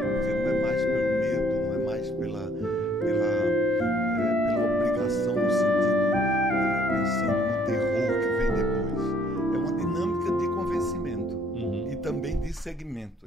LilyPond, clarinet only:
\new Staff \with { instrumentName = "Clarinet" } { \time 6/8 \key f \major \tempo 4. = 48 c''2~ c''8 r8 | a'8 c''4 f''8 e''8 d''8 | b'8 d''4 g''8 f''8 e''8 | d''8 c''8 bes'8 a'8 g'8 e'8 |
f'4. r4. | }